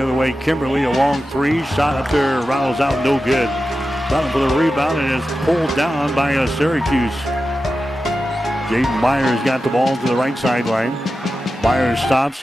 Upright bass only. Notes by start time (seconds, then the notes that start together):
Already playing: C#2
1.71 C2
2.11 F1
3.31 C2
4.49 D#2
5.69 D#2
6.86 C#2
8.05 G#1
11.63 F1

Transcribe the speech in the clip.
other way. Kimberly, a long three. Shot up there, rattles out, no good. Bottom for the rebound and is pulled down by uh, Syracuse. Jaden Meyers got the ball to the right sideline. Meyers stops,